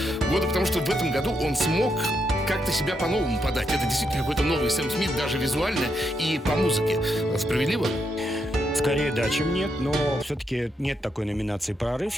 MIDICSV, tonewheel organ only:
0, 0, Header, 1, 2, 480
1, 0, Start_track
1, 0, Key_signature, 2, "major"
1, 0, Tempo, 694284
1, 148, Time_signature, 3, 2, 24, 8
1, 7068, End_track
2, 0, Start_track
2, 0, Title_t, "Tonewheel organ"
2, 0, Program_c, 0, 16
2, 0, Note_on_c, 0, 64, 78
2, 0, Note_on_c, 0, 69, 66
2, 0, Note_on_c, 0, 73, 79
2, 78, Note_off_c, 0, 64, 0
2, 78, Note_off_c, 0, 73, 0
2, 79, Note_off_c, 0, 69, 0
2, 622, Note_on_c, 0, 66, 60
2, 622, Note_on_c, 0, 69, 51
2, 624, Note_on_c, 0, 74, 71
2, 1037, Note_off_c, 0, 66, 0
2, 1037, Note_off_c, 0, 69, 0
2, 1038, Note_off_c, 0, 74, 0
2, 1104, Note_on_c, 0, 66, 63
2, 1105, Note_on_c, 0, 69, 57
2, 1106, Note_on_c, 0, 74, 72
2, 1518, Note_off_c, 0, 66, 0
2, 1519, Note_off_c, 0, 69, 0
2, 1519, Note_off_c, 0, 74, 0
2, 2065, Note_on_c, 0, 71, 55
2, 2066, Note_on_c, 0, 67, 59
2, 2066, Note_on_c, 0, 74, 68
2, 2479, Note_off_c, 0, 67, 0
2, 2479, Note_off_c, 0, 71, 0
2, 2479, Note_off_c, 0, 74, 0
2, 2546, Note_on_c, 0, 67, 62
2, 2546, Note_on_c, 0, 71, 59
2, 2549, Note_on_c, 0, 74, 68
2, 2959, Note_off_c, 0, 67, 0
2, 2959, Note_off_c, 0, 71, 0
2, 2960, Note_off_c, 0, 74, 0
2, 3507, Note_on_c, 0, 66, 60
2, 3507, Note_on_c, 0, 69, 53
2, 3507, Note_on_c, 0, 74, 65
2, 3919, Note_off_c, 0, 66, 0
2, 3919, Note_off_c, 0, 74, 0
2, 3920, Note_off_c, 0, 69, 0
2, 3984, Note_on_c, 0, 66, 69
2, 3986, Note_on_c, 0, 69, 59
2, 3987, Note_on_c, 0, 74, 76
2, 4398, Note_off_c, 0, 66, 0
2, 4399, Note_off_c, 0, 69, 0
2, 4400, Note_off_c, 0, 74, 0
2, 4945, Note_on_c, 0, 69, 60
2, 4946, Note_on_c, 0, 64, 62
2, 4947, Note_on_c, 0, 73, 66
2, 5358, Note_off_c, 0, 69, 0
2, 5359, Note_off_c, 0, 64, 0
2, 5359, Note_off_c, 0, 73, 0
2, 5424, Note_on_c, 0, 64, 79
2, 5424, Note_on_c, 0, 69, 70
2, 5425, Note_on_c, 0, 73, 82
2, 5838, Note_off_c, 0, 64, 0
2, 5838, Note_off_c, 0, 69, 0
2, 5839, Note_off_c, 0, 73, 0
2, 6382, Note_on_c, 0, 66, 58
2, 6382, Note_on_c, 0, 69, 54
2, 6384, Note_on_c, 0, 62, 70
2, 6797, Note_off_c, 0, 66, 0
2, 6797, Note_off_c, 0, 69, 0
2, 6798, Note_off_c, 0, 62, 0
2, 6863, Note_on_c, 0, 66, 60
2, 6865, Note_on_c, 0, 69, 58
2, 6866, Note_on_c, 0, 74, 73
2, 7068, Note_off_c, 0, 66, 0
2, 7068, Note_off_c, 0, 69, 0
2, 7068, Note_off_c, 0, 74, 0
2, 7068, End_track
0, 0, End_of_file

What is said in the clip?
года, потому что в этом году он смог как-то себя по-новому подать. Это действительно какой-то новый Сэм Смит, даже визуально и по музыке. Справедливо? Скорее да, чем нет, но все-таки нет такой номинации «Прорыв».